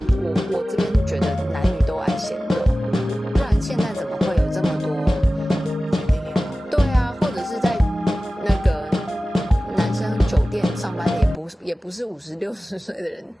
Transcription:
Already playing: tonewheel organ G3 C4 G4 A#4
0.04 tine electric piano F#4
0.09 tine electric piano G#2 G3 C4 G4, kick, closed hi-hat
0.35 snare, closed hi-hat
0.51 tine electric piano A#4, closed hi-hat
0.78 snare, closed hi-hat
0.94 tine electric piano F2 D#3 A3 C#5, tonewheel organ A3 D#4 F4 C#5, kick, closed hi-hat
1.21 tine electric piano F5, snare, closed hi-hat
1.37 tine electric piano C#5, closed hi-hat
1.64 tine electric piano C#5, kick, snare, closed hi-hat
1.80 kick, closed hi-hat
2.07 tine electric piano F5, snare, closed hi-hat
2.23 tine electric piano D#5, closed hi-hat
2.50 tine electric piano C5, snare, closed hi-hat
2.66 tine electric piano A#2 G#3 C#4, tonewheel organ A#3 C#4 G#4 C5, kick, closed hi-hat
2.88 tine electric piano G#4
2.93 tine electric piano G4, snare, closed hi-hat
3.09 tine electric piano G#4, closed hi-hat
3.35 kick, snare, closed hi-hat
3.52 tine electric piano D#3 G#3 C#4, tonewheel organ G#3 F4 C#5, kick, closed hi-hat
3.78 snare, closed hi-hat
3.94 tine electric piano C#5, closed hi-hat
4.21 tine electric piano C5, snare, closed hi-hat
4.37 tonewheel organ D#3 C4 C5, tine electric piano D#3 C4 D#4 D#5, kick, closed hi-hat
4.64 snare, closed hi-hat
4.80 closed hi-hat
5.07 tine electric piano C#5, kick, snare, closed hi-hat
5.22 tine electric piano D#3 G#3 C#4, tonewheel organ C#4 A#4, kick, closed hi-hat
5.50 snare, closed hi-hat
5.65 tine electric piano A#4, closed hi-hat
5.93 snare, closed hi-hat
6.08 tonewheel organ G#3 C4 F4, tine electric piano D#5, kick, closed hi-hat
6.36 snare, closed hi-hat
6.52 closed hi-hat
6.78 tine electric piano G#2 F3 C4, kick, snare, closed hi-hat
6.95 kick, closed hi-hat
7.21 snare, closed hi-hat
7.37 tine electric piano G5, closed hi-hat
7.64 tine electric piano F5, snare, closed hi-hat
7.79 tine electric piano F3 G#3 D#4 G#5, tonewheel organ G#3 D#4 F4 G#4, kick, closed hi-hat
8.07 snare, closed hi-hat
8.23 closed hi-hat
8.49 tine electric piano G5, kick, snare, closed hi-hat
8.66 kick, closed hi-hat
8.92 snare, closed hi-hat
9.08 tine electric piano F5, closed hi-hat
9.35 snare, closed hi-hat
9.51 tonewheel organ G#3 C4 D4 G#4 A#4, tine electric piano G#5, kick, closed hi-hat
9.78 tine electric piano A#2 G#3 D4, snare, closed hi-hat
9.94 closed hi-hat
10.20 kick, snare, closed hi-hat
10.37 kick, closed hi-hat
10.63 snare, closed hi-hat
10.79 closed hi-hat
11.05 tine electric piano F5, snare, closed hi-hat
11.22 tine electric piano D#3 G3 C#4 D#5, tonewheel organ G3 C#4 D#4 F4 C5, kick, closed hi-hat

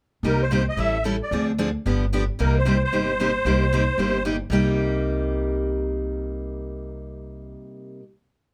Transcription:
0.23 upright bass C2, steel-string acoustic guitar C3 G3 A#3 D#4 G4, accordion A#4
0.42 accordion C5
0.51 steel-string acoustic guitar C3 G3 A#3 D#4 G4
0.69 accordion D#5
0.77 upright bass A1, steel-string acoustic guitar E3 G3 C#4 E4 A4, accordion E5
1.04 steel-string acoustic guitar E3 G3 C#4 E4 A4
1.23 accordion D5
1.31 upright bass D2, steel-string acoustic guitar D3 F3 C4 D4 G#4
1.58 steel-string acoustic guitar D3 F3 C4 D4 G#4
1.86 upright bass G1, steel-string acoustic guitar D3 F3 B3 D4 G4
2.13 steel-string acoustic guitar D3 F3 B3 D4 G4
2.39 upright bass C2, steel-string acoustic guitar C3 G3 A#3 D#4 G4, accordion A#4
2.58 accordion C5
2.65 steel-string acoustic guitar C3 G3 A#3 D#4 G4
2.84 accordion C5
2.92 upright bass G1, steel-string acoustic guitar C3 G3 A#3 D#4 G4
3.20 steel-string acoustic guitar C3 G3 A#3 D#4 G4
3.45 upright bass C2, steel-string acoustic guitar C3 G3 A#3 D#4 G4
3.72 steel-string acoustic guitar C3 G3 A#3 D#4 G4
3.98 upright bass G1, steel-string acoustic guitar C3 G3 A#3 D#4 G4
4.25 steel-string acoustic guitar C3 G3 A#3 D#4 G4
4.50 upright bass C2, steel-string acoustic guitar C3 G3 A#3 D#4 G4

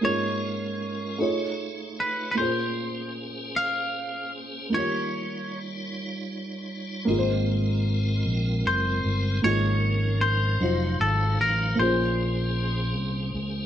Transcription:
0.01 upright piano G#2 A#3 C#4 F4 G#4 C#5, tonewheel organ G#3 C#4 F4 A#4, clean electric guitar C#5
1.18 upright piano A3 D#4 F4 G#4 C#5, tonewheel organ A3 D#4 F4 B4
1.26 tonewheel organ C#5
2.00 clean electric guitar B4
2.31 upright piano A#3, clean electric guitar B4
2.36 upright piano A#2 C#4 F4 G#4, tonewheel organ A#3 C#4 G#4 A#4, clean electric guitar C5
2.42 upright piano C5, tonewheel organ C5
3.56 clean electric guitar F5
4.70 tonewheel organ G3 D#4 F4 C5, upright piano A#3 D#4 F4
4.74 upright piano D#3 G4 C#5, clean electric guitar C#5
4.79 tonewheel organ C#5
7.05 fingered electric bass G#1, upright piano G#2 A#3 D#4 F4, tonewheel organ G#3 C4 F4 A#4
7.10 upright piano G#4 A#4
7.18 upright piano C5
8.26 fingered electric bass A#1
8.65 fingered electric bass F#1, clean electric guitar C5
9.04 fingered electric bass G1
9.42 fingered electric bass G#1, upright piano G#2 A#3 C#4 D#4 F4 G#4, tonewheel organ F3 C#4 D#4 A#4, clean electric guitar C#5
10.21 clean electric guitar C5
10.60 fingered electric bass F1, upright piano F#3 D#4 F4 F#4 C5, tonewheel organ F#3 D#4 C5 F5
11.00 fingered electric bass G#1, clean electric guitar A4
11.40 fingered electric bass A1, clean electric guitar A#4
11.75 fingered electric bass A#1, upright piano A#2 A#3 C#4
11.79 tonewheel organ A#3 C#4 G#4 C5, upright piano F4 G#4 C5, clean electric guitar C5
12.95 fingered electric bass C2
13.34 fingered electric bass C#2

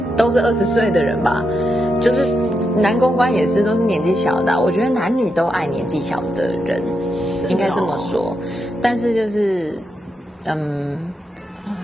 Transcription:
0.03 tuba D#2, trombone section A#3, euphonium A#3, french horn section G#4, flugelhorn F5
1.20 trombone section A#3, french horn section F#4, flugelhorn D#5
2.46 tuba F2, trombone section A3, euphonium A3, french horn section F4, flugelhorn C5
3.15 euphonium C4, french horn section A4
3.88 euphonium A3, trombone section C4, french horn section A4
5.45 tuba A#1, euphonium F3, trombone section C#4, flugelhorn A#4, french horn section A#4

